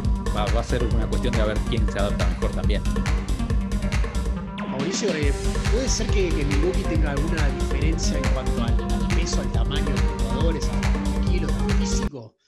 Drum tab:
CC |------------------------------------------------------------------------------------------------|------------------------------------------------------------------------------------------------|------------------------------------------------------------------------------------------------|x-----------------------------------------------------------------------------------------------|
HH |x-----x-----o-----x-----x-----x-----o-----x-----x-----x-----o--x--x-----x-----x-----o-----x-----|x-----x-----o-----x-----x-----x-----o-----x-----x-----o-----o--x--x-----x-----x-----o-----x-----|x-----x-----o-----x-----x-----x-----o-----x-----------------------------------------------------|x-----x-----o-----x-----x-----x-----o-----x-----x-----x-----o-----x-----x-----x-----o-----x-----|
CP |------------------------x-----------------------------------------------x-----------------------|------------------------x-----------------------------------------------x-----------------------|------------------------x-----------------------------------------------------------------------|------------------------x-----------------------------------------------x-----------------------|
SD |------------r-----------r-----------------r-----------r-----------------r-----------r-----------|------r-----------r-----------------r-----------r-----------------r-----------r-----------------|r-----------r-----------------r-----------r-----------------------------o-------o-------o-------|r-----------------r-----------r-----------------r-----------r-----------------r-----------r-----|
BD |o-----------------------o-----------------------o-----------------------o-----------------------|o-----------------------o-----------------------o-----------------------o-----------------------|o-----------------------o-----------------------------------------------------------------------|o-----------------------o-----------------------o-----------------------o-----------------------|

CC |------------------------------------------------------------------------------------------------|------------------------------------------------------------------------------------------------|------------------------------------------------------------------------------------------------|
HH |x-----x-----o-----x-----x-----x-----o-----x-----x-----x-----o-----x-----x-----x-----o-----x-----|x-----x-----o-----x-----x-----x-----o-----x-----x-----x-----o-----x-----x-----x-----o-----x-----|x-----x-----o-----x-----x-----x-----o-----x-----x-----x-----o-----x-----x-----x-----o-----x-----|
CP |------------------------x-----------------------------------------------x-----------------------|------------------------x-----------------------------------------------x-----------------------|------------------------x-----------------------------------------------x-----------------------|
SD |------------r-----------r-----------------r-----------r-----------------r-----------r-----------|------r-----------r-----------------r-----------r-----------------r-----------r-----------------|r-----------r-----------------r-----------r-----------------r-----------r-----------------r-----|
BD |o-----------------------o-----------------------o-----------------------o-----------------------|o-----------------------o-----------------------o-----------------------o-----------------------|o-----------------------o-----------------------o-----------------------o-----------------------|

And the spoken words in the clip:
va, va, a ser una cuestión de ver quién se adapta mejor también. Mauricio, ¿Puede ser que, Milwaukee tenga alguna diferencia en cuanto al, peso, al tamaño de los jugadores, a, los kilos, al físico?